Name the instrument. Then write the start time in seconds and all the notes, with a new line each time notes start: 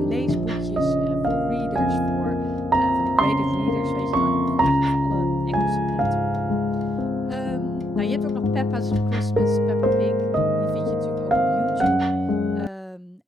grand piano
Already playing: F2 D#3 D4 G4
0.28 A#1
0.76 C#3 D#5
1.25 A#3 F5
1.76 F2 G#5
2.26 A#3
2.72 C4 A#5
3.19 C#3 C6
3.68 A#3
4.13 F2 C#6
4.59 C#2 A#5
5.10 F3
5.54 G#3 G#5
5.99 G#2 F5
6.50 G#3
6.98 C4
7.46 F3
7.96 G#3
8.43 G#2
8.91 G#2
9.36 G#3 A#4
9.83 A#3 C5
10.34 D#3 D#5
10.86 A#3
11.31 C4 F5
11.80 F#2 F#5
12.29 G#3